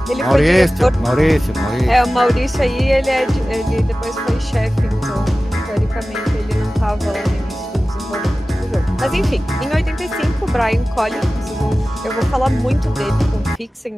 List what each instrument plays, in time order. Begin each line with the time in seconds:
Already playing: clav A3 E4 F#4 G#4, violin section A3 E4 G#5
0.06 open hi-hat, high conga, shaker
0.20 clav A3 E4 F#4 G#4, closed hi-hat, tambourine, shaker
0.31 kick, snare, closed hi-hat, shaker
0.45 closed hi-hat, tambourine, shaker
0.56 analog synth bass F#2, clav A3 E4 F#4 G#4, kick, open hi-hat, shaker
0.69 closed hi-hat, tambourine, shaker
0.80 clav A3 E4 F#4 G#4, kick, closed hi-hat, tambourine, high conga, low conga, shaker
0.94 analog synth bass F#2, closed hi-hat, tambourine, shaker
1.05 analog synth bass B2, clav A3 E4 F#4 G#4, open hi-hat, shaker
1.19 analog synth bass F#1, closed hi-hat, tambourine, shaker
1.29 kick, snare, closed hi-hat, tambourine, shaker
1.43 closed hi-hat, tambourine, high conga, low conga, shaker
1.55 analog synth bass C#2, clav A3 E4 F#4 G#4, open hi-hat, shaker
1.68 closed hi-hat, tambourine, shaker
1.80 analog synth bass F#2, kick, closed hi-hat, tambourine, shaker
1.93 clav A3 E4 F#4 G#4, closed hi-hat, tambourine, shaker
2.04 open hi-hat, high conga, low conga, shaker
2.18 clav A3 E4 F#4 G#4, closed hi-hat, tambourine, shaker
2.29 kick, snare, closed hi-hat, shaker
2.43 closed hi-hat, tambourine, shaker
2.54 analog synth bass F#2, clav A3 E4 F#4 G#4, kick, open hi-hat, shaker
2.68 closed hi-hat, tambourine, shaker
2.79 kick, closed hi-hat, tambourine, high conga, low conga, shaker
2.93 closed hi-hat, tambourine, shaker
3.03 clav A3 E4 F#4 G#4, open hi-hat, shaker
3.17 clav A3 E4 F#4 G#4, tambourine, shaker
3.29 kick, snare, closed hi-hat, shaker
3.41 clav A3 E4 F#4 G#4, closed hi-hat, tambourine, high conga, low conga, shaker
3.54 analog synth bass C#2, open hi-hat, shaker
3.66 analog synth bass C#2, closed hi-hat, tambourine, shaker
3.78 analog synth bass A2, violin section C#4, kick, closed hi-hat, shaker
3.91 clav A3 C#4 E4 G#4, closed hi-hat, tambourine, shaker
4.03 open hi-hat, high conga, shaker
4.16 clav A3 C#4 E4 G#4, closed hi-hat, tambourine, shaker
4.28 kick, snare, closed hi-hat, shaker
4.41 closed hi-hat, tambourine, shaker
4.52 analog synth bass A2, clav A3 C#4 E4 G#4, kick, open hi-hat, shaker
4.66 closed hi-hat, tambourine, shaker
4.77 clav A3 C#4 E4 G#4, kick, closed hi-hat, tambourine, high conga, low conga, shaker
4.91 analog synth bass A2, closed hi-hat, tambourine, shaker
5.02 analog synth bass C#3, clav A3 C#4 E4 G#4, open hi-hat, shaker
5.16 analog synth bass A1, closed hi-hat, tambourine, shaker
5.27 kick, snare, closed hi-hat, tambourine, shaker
5.40 closed hi-hat, tambourine, high conga, low conga, shaker
5.52 analog synth bass E2, clav A3 C#4 E4 G#4, open hi-hat, shaker
5.65 closed hi-hat, tambourine, shaker
5.77 analog synth bass A2, violin section F#5, kick, closed hi-hat, tambourine, shaker
5.90 clav A3 C#4 E4 G#4, closed hi-hat, tambourine, shaker
6.01 open hi-hat, high conga, shaker
6.14 clav A3 C#4 E4 G#4, closed hi-hat, tambourine, shaker
6.26 kick, snare, closed hi-hat, tambourine, shaker
6.39 closed hi-hat, tambourine, shaker
6.51 analog synth bass A2, clav A3 C#4 E4 G#4, kick, open hi-hat, shaker
6.64 closed hi-hat, tambourine, shaker
6.75 kick, closed hi-hat, tambourine, high conga, low conga, shaker
6.89 analog synth bass E2, closed hi-hat, tambourine, shaker
7.00 analog synth bass E2, clav A3 C#4 E4 G#4, open hi-hat, shaker
7.14 clav A3 C#4 E4 G#4, closed hi-hat, tambourine, shaker
7.25 kick, snare, closed hi-hat, shaker
7.39 clav A3 C#4 E4 G#4, closed hi-hat, tambourine, high conga, low conga, shaker
7.50 open hi-hat, shaker
7.63 closed hi-hat, tambourine, shaker
7.75 analog synth bass F#2, violin section A3 E4 G#5, kick, closed hi-hat, shaker
7.88 clav A3 E4 F#4 G#4, closed hi-hat, tambourine, shaker
8.00 open hi-hat, high conga, shaker
8.13 clav A3 E4 F#4 G#4, closed hi-hat, tambourine, shaker
8.24 kick, snare, closed hi-hat, tambourine, shaker
8.37 closed hi-hat, tambourine, shaker
8.49 analog synth bass F#2, clav A3 E4 F#4 G#4, kick, open hi-hat, shaker
8.62 closed hi-hat, tambourine, shaker
8.73 clav A3 E4 F#4 G#4, kick, closed hi-hat, tambourine, high conga, low conga, shaker
8.87 analog synth bass F#2, closed hi-hat, tambourine, shaker
8.98 analog synth bass B2, clav A3 E4 F#4 G#4, open hi-hat, shaker
9.12 analog synth bass F#1, closed hi-hat, tambourine, shaker
9.24 kick, snare, closed hi-hat, tambourine, shaker
9.37 closed hi-hat, tambourine, high conga, low conga, shaker
9.48 analog synth bass C#2, clav A3 E4 F#4 G#4, open hi-hat, shaker
9.62 closed hi-hat, tambourine, shaker
9.73 analog synth bass F#2, kick, closed hi-hat, shaker
9.86 clav A3 E4 F#4 G#4, closed hi-hat, tambourine, shaker
9.98 open hi-hat, high conga, shaker
10.11 clav A3 E4 F#4 G#4, closed hi-hat, tambourine, shaker
10.23 kick, snare, closed hi-hat, shaker
10.37 closed hi-hat, tambourine, shaker
10.47 analog synth bass F#2, clav A3 E4 F#4 G#4, kick, open hi-hat, shaker
10.61 closed hi-hat, tambourine, shaker
10.72 kick, closed hi-hat, tambourine, high conga, low conga, shaker
10.86 closed hi-hat, tambourine, shaker
10.97 clav A3 E4 F#4 G#4, open hi-hat, shaker
11.11 clav A3 E4 F#4 G#4, snare, closed hi-hat, tambourine, shaker
11.22 kick, snare, closed hi-hat, shaker
11.35 clav A3 E4 F#4 G#4, closed hi-hat, tambourine, high conga, low conga, shaker
11.47 analog synth bass C#2, open hi-hat, shaker
11.60 analog synth bass C#2, closed hi-hat, tambourine, shaker
11.72 analog synth bass A2, violin section C#4, kick, closed hi-hat, crash, tambourine, shaker
11.85 clav A3 C#4 E4 G#4, closed hi-hat, tambourine, shaker
11.96 open hi-hat, high conga, shaker
12.09 clav A3 C#4 E4 G#4, closed hi-hat, tambourine, shaker
12.21 kick, snare, closed hi-hat, shaker
12.34 closed hi-hat, tambourine, shaker
12.46 analog synth bass A2, clav A3 C#4 E4 G#4, kick, open hi-hat, shaker
12.60 closed hi-hat, tambourine, shaker
12.70 clav A3 C#4 E4 G#4, kick, closed hi-hat, tambourine, high conga, low conga, shaker
12.84 analog synth bass A2, closed hi-hat, tambourine, shaker
12.95 analog synth bass C#3, clav A3 C#4 E4 G#4, open hi-hat, shaker
13.09 analog synth bass A1, closed hi-hat, tambourine, shaker
13.20 kick, snare, closed hi-hat, tambourine, shaker
13.34 closed hi-hat, tambourine, high conga, low conga, shaker
13.45 analog synth bass E2, clav A3 C#4 E4 G#4, open hi-hat, shaker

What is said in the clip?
Ele Maurício, foi diretor... Maurício, Maurício. É, o Maurício aí, ele é ele depois foi chefe, então teoricamente ele não tava lá no início do desenvolvimento do jogo. Mas enfim, em 85, Brian Collin, vocês vão, eu vou falar muito dele, então fixem